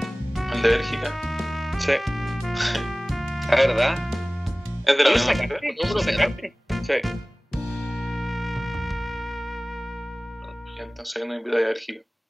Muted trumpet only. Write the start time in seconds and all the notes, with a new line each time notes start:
0.36 F#4
1.06 D#4
1.74 G4
2.43 F4
2.77 G4
3.11 F4
5.15 F4
5.33 F4
5.82 F4
6.01 F4
6.17 F4
6.71 F4
7.04 F4
7.54 A#4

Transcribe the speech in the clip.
¿El de Bélgica? sí, ¿La verdad? Es de la ¿No misma sacaste? No, ¿Lo lo sacaste? sí. Y entonces no invita a Bélgica.